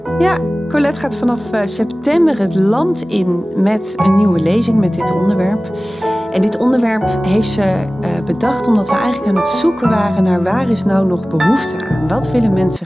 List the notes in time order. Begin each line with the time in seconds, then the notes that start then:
0.05 E2 B4
0.42 G#3
0.76 A3
1.10 G#3
1.46 F#4
1.79 B3
2.12 G#3
2.45 E3
2.78 B3
3.12 F#4
3.43 G#4
3.74 F#4
3.99 F#2 C#5 G#5 C#6
4.34 C#3
4.68 E3
5.00 F#3 B4 F#5 B5
5.35 A3
5.70 G#4
6.02 E4 A4 E5 A5
6.36 G#4
6.69 A3
7.01 C#2 F#4 C#5 F#5
7.35 G#2
7.67 C#3
7.97 G#3
8.28 B3
8.43 B4 F#5 B5
8.59 G#4
8.89 C#4 C#5 G#5 C#6
9.21 G#4
9.36 D5 A5 D6
9.53 B3
9.84 F#2 E5 B5 E6
10.17 F#3
10.49 C#3
10.87 A3
11.23 C#4
11.40 A5 E6 A6
11.58 F#4
11.90 B1
12.21 D3
12.52 C#4 F#4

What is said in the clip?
Ja, Colette gaat vanaf eh, september het land in met een nieuwe lezing met dit onderwerp. En dit onderwerp heeft ze uh, bedacht omdat we eigenlijk aan het zoeken waren naar waar is nou nog behoefte aan? Wat willen mensen